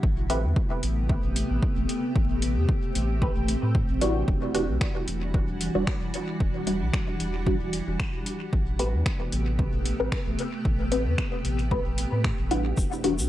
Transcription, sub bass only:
0.03 A1
0.44 E2
0.83 A1
1.24 A1
1.50 A1
1.77 A1
2.16 A1
2.57 E2
2.95 A1
3.36 A1
3.63 A2
3.89 A1
4.28 E1
4.69 B1
5.08 E1
5.48 E1
5.75 E1
6.01 E1
6.40 E1
6.81 B1
7.20 E1
7.61 E1
7.87 E1
8.14 E1
8.53 A1
8.94 E2
9.32 A1
9.73 A1
10.00 A1
10.26 A1
10.65 A1
11.06 E2
11.45 A1
11.86 A1
12.12 A2
12.39 A1
12.77 E1
13.18 B1

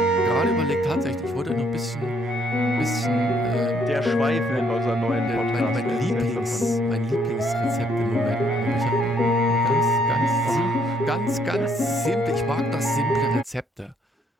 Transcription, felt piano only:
0.18 F#4
0.43 A#3
0.70 A#4
0.96 C#4
1.23 F#4
1.49 A#3
2.01 F#4
2.52 B3
2.78 D#4
3.04 B3
3.29 F#4
3.54 A#3
3.81 F#4
4.05 A#3
4.56 F#4
5.08 C#4
5.33 F4
5.59 C#4
5.85 F#4
6.10 A#3
6.36 F#4
6.61 A#3
7.12 G#4
7.64 C#4
7.89 F4
8.14 C#4
8.40 G#4
8.66 C#4
8.92 G#4
9.19 A#3
9.70 G#4
10.21 C#4
10.47 F4
10.74 C#4
11.00 G#4
11.27 C#4
11.53 G#4
11.79 C#4
12.05 A#4
12.58 C#4
13.10 G#4
13.35 C#4

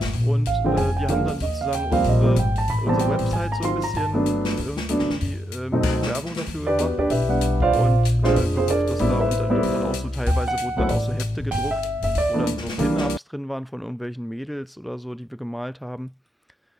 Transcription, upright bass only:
0.03 G1
0.14 A#1
0.46 A1
0.77 F1
1.28 C2
1.40 D#2
2.04 A#1
2.36 G#1
2.68 A1
3.19 A1
3.31 G#1
3.94 G1
4.58 D2
5.00 F#2
5.10 E2
5.21 F#2
6.47 E2
6.98 D#2
7.10 B1
7.73 A#1
8.36 F1
9.00 A1
9.64 C2
10.26 D2
10.77 C2
10.89 A1
11.39 A1
11.52 G1
12.02 F#1
12.15 D2
12.66 muted upright bass stroke
12.78 C2

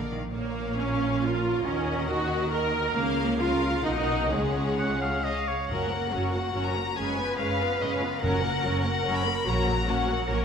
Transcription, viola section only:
Already playing: A#3
0.35 A#3
0.78 C#4
1.23 F4
1.65 C#4
2.10 F#4
2.54 A#4
2.96 A#3
3.40 F4
3.84 D#4
3.95 D#4
4.31 G#3
5.70 F#3 C#4
5.91 A#3
6.12 F#3 C#4
6.33 A#3
6.55 F#3 C#4
6.77 A#3
6.98 G#3 C#4
7.18 B3
7.38 G#3 C#4
7.60 B3
7.81 G#3 C#4
8.02 B3
8.22 F#3 C#4
8.43 A#3
8.64 F#3 C#4
8.85 A#3
9.06 F#3 C#4
9.27 A#3
9.46 A#3 C#4
9.68 F#3 A#3
9.88 A#3 C#4
10.08 F#3 A#3
10.29 A#3 C#4

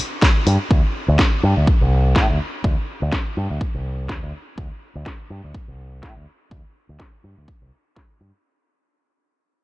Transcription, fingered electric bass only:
0.47 G2
0.71 D2
1.08 D2
1.43 G2
1.57 D2
1.81 C2
2.16 A2
2.29 D2
2.64 D2
3.02 D2
3.37 G2
3.50 D2
3.74 C2
4.09 D2
4.23 D2
4.58 D2
4.95 D2
5.30 G2
5.44 D2
5.68 C2
6.03 A2
6.16 D2
6.51 D2
6.89 D2
7.24 G2
7.37 D2
7.62 C2
8.21 G2

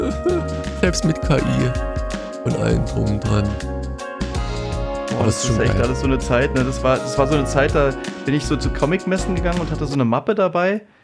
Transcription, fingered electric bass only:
Already playing: C#2
0.28 D#2
0.65 C#2
1.23 A1
1.39 G#1
1.97 muted fingered electric bass stroke
2.51 muted fingered electric bass stroke
2.71 C2
3.25 C#2
3.62 C2
4.20 B1
4.35 A#1
4.94 muted fingered electric bass stroke
5.31 muted fingered electric bass stroke
5.48 C2
6.58 A#1
7.17 A1
7.33 G#1
7.90 muted fingered electric bass stroke
8.28 muted fingered electric bass stroke
8.44 A#1
9.18 G#1
9.55 G#1

